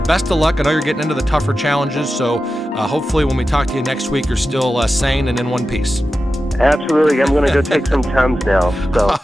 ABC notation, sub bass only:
X:1
M:4/4
L:1/16
Q:"Swing 16ths" 1/4=79
K:Ab
V:1 name="Sub bass" clef=bass
A,,,3 z3 B,,, A,, z8 | D,,3 z3 E,, D, z D,, D,,2 z2 B,,,2 | E,,,3 z3 F,,, E,, z F,,, F,,,2 =A,,,2 =E,,,2 |]